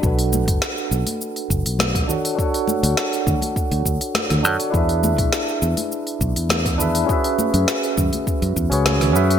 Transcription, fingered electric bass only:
X:1
M:4/4
L:1/16
Q:1/4=102
K:Bdor
V:1 name="Fingered electric bass" clef=bass
B,,,3 F,,, z2 B,,, z3 F,,, B,,,3 z2 | z3 D,, z2 D,, z2 D,, D,, z2 D,, F,, z | E,,3 B,,, z2 E,, z3 B,,, E,,4- E,, | z3 F,, z2 F,, z2 F,, E,, C,,3 F,, z |]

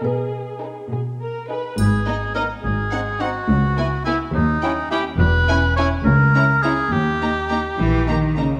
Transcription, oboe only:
X:1
M:6/8
L:1/8
Q:3/8=70
K:G#m
V:1 name="Oboe"
z6 | G2 A G2 F- | F2 E D2 =G | B2 c A2 G |
=G4- G z |]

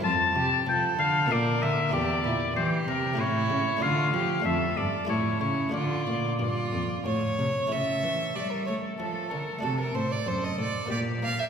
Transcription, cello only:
X:1
M:3/4
L:1/8
Q:1/4=95
K:Dm
V:1 name="Cello" clef=bass
F,, C, F, D, B,, D, | E,, B,, E, C, A,, ^C, | D, F, F,, G,, A,, ^C, | D, B,, G,, F,, A,, C, |
^C, E, G, A, F, D, | C, A,, ^F,, A,, B,, B, |]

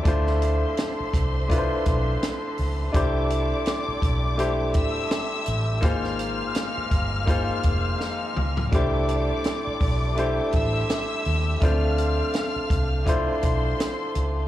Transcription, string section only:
X:1
M:4/4
L:1/8
Q:"Swing 16ths" 1/4=83
K:C
V:1 name="String section"
[cc']8 | [dd']4- [dd'] [ee']3 | [ff']8 | [dd']4- [dd'] [ee']3 |
[ff']4 [cc']4 |]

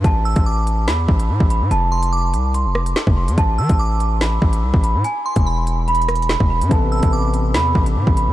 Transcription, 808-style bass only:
X:1
M:4/4
L:1/16
Q:1/4=144
K:Am
V:1 name="808-style bass" clef=bass
A,,,3 A,,,4- A,,, E,,2 A,,,2 A,, A,,,2 A,, | F,,,6 C,,3 F,,,3 z F,,,2 F,, | A,,,2 E, A,,,6- A,,, A,,,2 C,, A,,,2 A,, | z3 E,,,8- E,,,2 E,,,2 ^G,, |
A,,,3 A,,,4- A,,, E,,2 A,,,2 A,, A,,,2 A,, |]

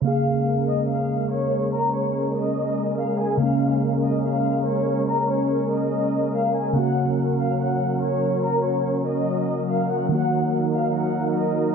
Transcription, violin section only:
X:1
M:4/4
L:1/8
Q:1/4=143
K:Bbm
V:1 name="Violin section"
[ff']2 z [ee'] [ff']2 [dd']2 | [Bb] [dd']2 [ee']3 [ff'] [Aa] | [ff']2 z [ee'] [ff']2 [dd']2 | [Bb] [dd']2 [ee']3 [ff'] [Aa] |
[gg']2 z [ff'] [gg']2 [dd']2 | [Bb] [dd']2 [ee']3 [ff'] [gg'] | [gg']2 z [ff'] [gg']2 [ee']2 |]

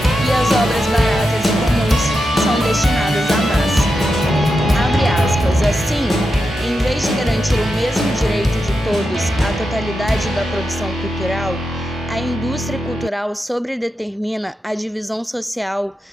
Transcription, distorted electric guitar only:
X:1
M:4/4
L:1/8
Q:1/4=128
K:Emix
V:1 name="Distorted electric guitar" clef=bass
[A,,E,A,]4 [A,,E,A,]4 | [D,A,D]4 [D,A,D]4 | [E,,B,,E,]4 [E,,B,,E,]4 | [A,,E,A,]3 [B,,F,B,]4- [B,,F,B,] |
[A,,E,A,]6- [A,,E,A,] [A,,E,A,] | [E,,B,,E,] z2 [E,,B,,E,]4- [E,,B,,E,]- | [E,,B,,E,]8 |]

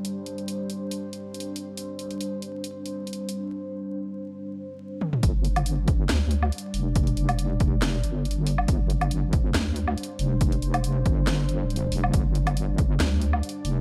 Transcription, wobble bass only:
X:1
M:4/4
L:1/8
Q:"Swing 16ths" 1/4=139
K:Cmix
V:1 name="Wobble bass" clef=bass
z8 | z8 | z8 | G,,,4 D,,2 z F,,,- |
F,,,3 F,,,2 G,,,3 | G,,,4 D,,2 z F,,,- | F,,,3 G,,,4 F,,, | G,,,4 D,,2 z F,,, |]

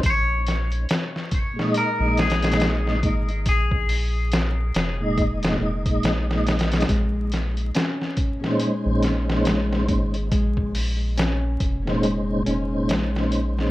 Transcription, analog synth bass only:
X:1
M:4/4
L:1/16
Q:"Swing 16ths" 1/4=70
K:Bbm
V:1 name="Analog synth bass" clef=bass
B,,,4 z4 z B,,,4- B,,, A,,,2 | B,,,6 F,,,4 F,,,2 B,,,4 | B,,,4 z4 z B,,,4- B,,, A,,,2 | B,,,6 F,,,4 F,,,2 B,,,4 |]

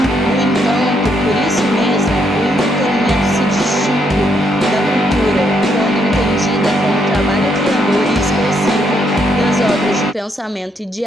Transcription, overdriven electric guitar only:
X:1
M:4/4
L:1/8
Q:1/4=118
K:G
V:1 name="Overdriven electric guitar"
[G,,D,G,B,D] [G,B,D] [D,G,B,D] [G,,D,G,B,D] [D,G,B,D] [G,B,D] [G,,D,G,B,D] [G,B,D] | [G,,D,G,B,D] [G,B,D] [D,G,B,D] [G,,D,G,B,D] [D,G,B,D] [G,B,D] [G,,D,G,B,D] [G,B,D] | [G,,D,G,B,D] [G,B,D] [D,G,B,D] [G,,D,G,B,D] [D,G,B,D] [G,B,D] [G,,D,G,B,D] [G,B,D] | [G,,D,G,B,D] [G,B,D] [D,G,B,D] [G,,D,G,B,D] [D,G,B,D] [G,B,D] [G,,D,G,B,D] [G,B,D] |
[G,,D,G,B,D] [G,B,D] [D,G,B,D] [G,,D,G,B,D] [D,G,B,D] [G,B,D] [G,,D,G,B,D] [G,B,D] |]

